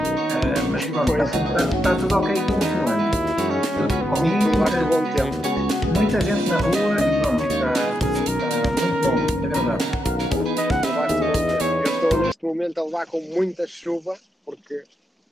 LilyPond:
<<
  \new Staff \with { instrumentName = "Flugelhorn" } { \time 4/4 \key cis \dorian \tempo 4 = 117 dis'4 r2. | r8 b8 dis'8 e'4~ e'16 cis'8. cis'16 b16~ | b2.~ b8 r8 | \key cis \mixolydian r8 b'16 cis''16 dis''8 dis''8. cis''8 b'16 gis'8 gis'8 |
ais'2. r4 | r8 dis''16 fis''16 e''8. dis''8. cis''4 bis'8 | }
  \new Staff \with { instrumentName = "Clean electric guitar" } { \time 4/4 \key cis \dorian r16 <ais dis' fis' cis''>16 <ais dis' fis' cis''>16 r16 <ais dis' fis' cis''>16 r8 <ais dis' fis' cis''>16 r8 <ais dis' fis' dis''>16 <ais dis' fis' dis''>16 r8 <a dis' gis' cis''>16 r16 | r16 <gis dis' fis' b'>16 <gis dis' fis' b'>16 r16 <gis dis' fis' b'>16 r8 <gis dis' fis' b'>16 r8 <gis dis' fis' cis''>16 <gis dis' fis' cis''>16 r8 <gis cis' fis' b'>16 r16 | r16 <gis cis' fis' b'>16 <gis cis' fis' b'>16 r16 <gis cis' fis' b'>16 r8 <gis cis' fis' b'>16 r8 <gis cis' fis' cis''>16 <gis cis' fis' cis''>16 r8 <gis cis' fis' b'>16 r16 | \key cis \mixolydian r16 <gis dis' eis' b'>16 <gis dis' eis' b'>16 r16 <gis dis' eis' b'>16 r8 <gis dis' eis' cis''>16 r8 <gis dis' eis' cis''>16 r16 <gis dis' eis' b'>16 r8 <fis cis' dis' ais'>16 |
r16 <fis cis' dis' ais'>16 <fis cis' dis' ais'>16 r16 <fis cis' dis' ais'>16 r8 <fis cis' dis' b'>16 r8 <fis cis' dis' b'>16 r16 <fis cis' dis' ais'>16 r8 <fis cis' dis' ais'>16 | r16 <b dis' gis' b'>16 <b dis' gis' b'>16 r16 <b dis' gis' b'>16 r8 <b dis' gis' cis''>16 r8 <b dis' gis' cis''>16 r16 <b dis' gis' b'>16 r8 <fis bis eis' ais'>16 | }
  \new Staff \with { instrumentName = "FM electric piano" } { \time 4/4 \key cis \dorian r2 <dis'' ais''>16 <dis'' gis''>16 <cis'' fis''>16 <ais' dis''>8 r8. | r1 | r2 r8 gis''8 fis''8 e''8 | \key cis \mixolydian r1 |
r2 r8 ais''8 fis''8 eis''8 | r1 | }
  \new Staff \with { instrumentName = "FM electric piano" } { \time 4/4 \key cis \dorian <dis b cis' ais'>8 r16 <dis b cis' b'>4. r8. <dis a cis' gis'>16 <dis a cis' fis'>8. | <e gis dis' fis'>8. <e gis gis' dis''>4. r16 <e gis dis' gis'>8. <e gis dis' gis'>16 <cis gis b fis'>8~ | <cis gis b fis'>8 r16 <cis gis b fis'>4. r16 <cis gis b fis'>8. <cis gis b gis'>8. | \key cis \mixolydian <dis b cis' eis'>8 <dis b cis' eis'>8. r16 <dis b cis' d' dis'>4.~ <dis b cis' d' dis'>16 r16 <dis b cis' ais'>8~ |
<dis b cis' ais'>8. r16 <dis b cis' ais'>8 <cis dis b cis' ais'>4.~ <cis dis b cis' ais'>16 r8. | <e b dis' gis'>8 <e b dis' b'>8. r16 <e b dis' gis'>4.~ <e b dis' gis'>16 r16 <fis bis eis' ais'>8 | }
  \new Staff \with { instrumentName = "Fretless electric bass" } { \clef bass \time 4/4 \key cis \dorian b,,16 r8 cis,16 ais,,8 r8 b,,8 cis,8 b,,16 gis,,16 a,,16 b,,16 | e,16 r8 fis,16 e,8 r8 dis,8 fis,8 r16 gis,16 cis,16 gis,,16 | cis,16 r8 dis,16 cis,8 r8 cis16 dis,16 r16 cis,16 r16 e,,16 fis,,16 gis,,16 | \key cis \mixolydian cis,16 r8 b,,16 r8 cis,8 dis,8 dis,8 r8 b,,8 |
b,,16 r8 cis,16 r8 ais,,8 fis,,8 ais,,8 r8 b,,8 | e,16 r8 cis,16 r8 dis,8 e,8 e,8 r8 gis,,8 | }
  \new DrumStaff \with { instrumentName = "Drums" } \drummode { \time 4/4 hh8 hh16 bd16 <hh sn>8 hh8 <hh bd>8 hh8 <hh sn>16 bd16 <hh bd>16 sn16 | <hh bd>8 hh16 <bd sn>16 <hh sn>8 hh8 <hh bd>16 sn16 hh8 <hh sn>8 <hh bd>8 | hh8 hh16 <bd sn>16 <hh sn>8 hh8 <hh bd>16 sn16 hh8 <hh sn>16 bd16 <hh bd>16 sn16 | <cymc bd>8 hh16 <bd sn>16 <hh sn>8 hh8 <hh bd>16 sn16 hh8 <hh sn>8 <hh bd>16 sn16 |
hh8 hh16 <bd sn>16 <hh sn>8 hh8 <hh bd>8 hh8 <hh sn>16 bd16 <hh bd>16 sn16 | <hh bd>8 hh16 <bd sn>16 <hh sn>8 hh8 <hh bd>16 sn16 hh8 <hh sn>8 <hh bd>8 | }
>>